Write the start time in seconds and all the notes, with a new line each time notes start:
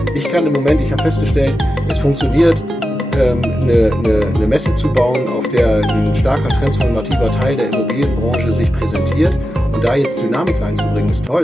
Already playing: G#1 G#3 C#4 F4 C#5
0.07 A#4, cross-stick, shaker
0.25 G4 A#4 C5
0.37 G#3 C#4 F4 G#4 C5, shaker
0.55 cross-stick, shaker
0.68 G#1 G#3 D#4 G4 C5, kick, cross-stick, shaker
0.98 G#4 C5 F5, shaker
1.16 G#3 D#4 G4 C5, shaker
1.29 kick, shaker
1.47 G4 A#4
1.60 G1 F4 G#4 G5, kick, shaker
1.77 cross-stick, shaker
1.90 D#4 G4 D#5, kick, shaker
2.20 G#1 G4 A#4 F5, kick, shaker
2.39 G#4 C5, shaker
2.52 cross-stick, shaker
2.70 F4 G#4
2.82 G#3 D#4 G4 C5 D#5, shaker
3.00 cross-stick, shaker
3.13 F1 G#3 D#4 F4 G#4 C5, kick, cross-stick, shaker
3.43 C5 D#5, shaker
3.61 G#3 D#4 F4 C5, shaker
3.74 kick, shaker
3.92 G#4 C5
4.04 F1 G#3 C#4 F4 A#4 C#5, kick, shaker
4.21 cross-stick, shaker
4.35 F4 G#4, kick, shaker
4.65 G#1 G#4 C5, kick, cross-stick, shaker
4.84 G#4 C5, shaker
4.97 A#4, cross-stick, shaker
5.14 F4 G#4 C5
5.26 G#3 C#4 F4 G#4 C5, shaker
5.45 cross-stick, shaker
5.57 G#1 G#3 D#4 G4 C5, kick, cross-stick, shaker
5.83 G5
5.89 G#4 C5 F5, shaker
6.06 G#3 D#4 G4 C5, shaker
6.18 kick, shaker
6.37 G4 A#4
6.49 G1 F4 G#4 G5, kick, shaker
6.66 cross-stick, shaker
6.80 D#4 G4 D#5, kick, shaker
7.10 G#1 G4 A#4 F5, kick, shaker
7.29 G#4 C5, shaker
7.42 cross-stick, shaker
7.59 F4 G#4
7.71 G#3 D#4 G4 C5 D#5, shaker
7.90 cross-stick, shaker
8.02 F1 G#3 D#4 F4 G#4 C5, kick, cross-stick, shaker
8.34 C5 D#5, shaker
8.51 G#3 D#4 F4 C5, shaker
8.64 kick, shaker
8.82 G#4 C5
8.94 F1 G#3 C#4 F4 A#4 C#5, shaker
9.11 cross-stick, shaker
9.25 F4 G#4, kick, shaker
9.55 G#1 G#4 C5, kick, shaker
9.74 A#4 C#5, shaker
9.87 A#4, cross-stick, shaker
10.04 G4 A#4 C5
10.16 G#3 C#4 F4 G#4 C5, shaker
10.34 cross-stick, shaker
10.47 G#1 G#3 D#4 G4 C5, kick, cross-stick, shaker
10.78 G#4 C5 F5, shaker
10.96 G#3 D#4 G4 C5, shaker
11.08 kick, shaker